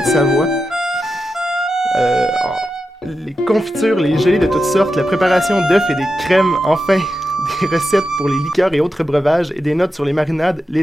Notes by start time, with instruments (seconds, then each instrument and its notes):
Already playing: harmonica A5
0.04 steel-string acoustic guitar D2 D3 C4 E4 F#4, harmonica G5
0.70 harmonica F5
1.02 harmonica A5
1.35 harmonica F5
1.68 harmonica F#5
3.02 steel-string acoustic guitar D#2
3.38 steel-string acoustic guitar F4
3.75 steel-string acoustic guitar C#4
4.11 steel-string acoustic guitar D2 D3
4.16 steel-string acoustic guitar C4 F#4
4.51 harmonica C5
4.89 harmonica D5
5.26 harmonica F5
6.00 harmonica A5
6.37 harmonica C6
6.76 harmonica D6
7.12 harmonica D6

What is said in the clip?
de Savoie. Euh, les confitures, les gelées de toutes sortes, la préparation d'œufs et des crèmes, enfin, des recettes pour les liqueurs et autres breuvages et des notes sur les marinades, les